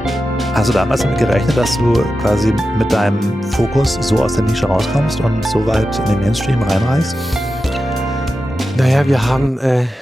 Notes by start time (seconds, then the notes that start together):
0.04 C2 C3 F3 A3 C4 F4 G#4 A4 F5, snare
0.13 A4
0.39 snare
0.71 snare
0.99 C2 A#2 D3 A#3 C4 D4 F4 A#4 F5, mid tom
1.16 mid tom
1.32 mid tom
1.47 E5, snare
1.63 B1 F4 G4 A#4 A#5, snare
1.79 floor tom
1.95 C2 C3 F3 A#3 C4 F4 G4, kick, closed hi-hat
2.27 closed hi-hat
2.58 F4 A4 A5, closed hi-hat
2.90 G2, snare, closed hi-hat
3.22 closed hi-hat
3.53 E1 G4 G5, kick, closed hi-hat
3.85 F1 F3 A3 C4 F4 A4 F5, kick, closed hi-hat
4.17 closed hi-hat
4.49 closed hi-hat
4.78 A1 A2 D#3 A3 C4 D#4 F4 A4 D#5, snare, closed hi-hat
5.11 D#4, closed hi-hat
5.42 A1 A4 A5, closed hi-hat
5.74 A#1 A#2 D3 A#3 C4 D4 G4 A#4 G5, kick, closed hi-hat
6.06 closed hi-hat
6.38 C4 D4 G4 G5, closed hi-hat
6.69 F2, snare, closed hi-hat
7.01 closed hi-hat
7.33 B1 F4 F5, kick, closed hi-hat
7.64 C2 C3 D3 A#3 C4 D4 F4 A#4 F5, kick, closed hi-hat
7.96 closed hi-hat
8.27 kick, closed hi-hat
8.45 E5
8.58 G2, snare, closed hi-hat
8.90 closed hi-hat
9.22 A1, closed hi-hat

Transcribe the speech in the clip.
Hast du damals damit gerechnet, dass du quasi mit deinem Fokus so aus der Nische rauskommst und so weit in den Mainstream reinreichst? Naja, wir haben äh,